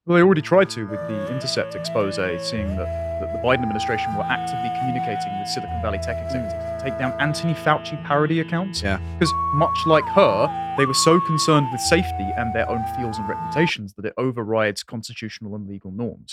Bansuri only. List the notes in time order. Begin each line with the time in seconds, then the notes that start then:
0.89 D5
1.10 C#5
1.28 D5
1.42 E5
1.57 C#5
1.70 D5
1.85 E5
2.01 D5
2.20 C#5
2.74 E5
3.51 G5
4.30 F#5
5.69 F5
5.88 E5
9.24 C#6
10.07 A5
10.52 G5
10.78 D6
10.87 C#6
11.54 A5
11.72 G5
12.01 F#5
12.64 F#5
12.78 G5
13.13 A5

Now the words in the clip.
Well, they already tried to with the Intercept expose, seeing that that the Biden administration were actively communicating with Silicon Valley tech mm. executives mm. to take down Anthony Fauci parody accounts. Yeah. Because much like her, they were so concerned with safety and their own feels and reputations that it overrides constitutional and legal norms.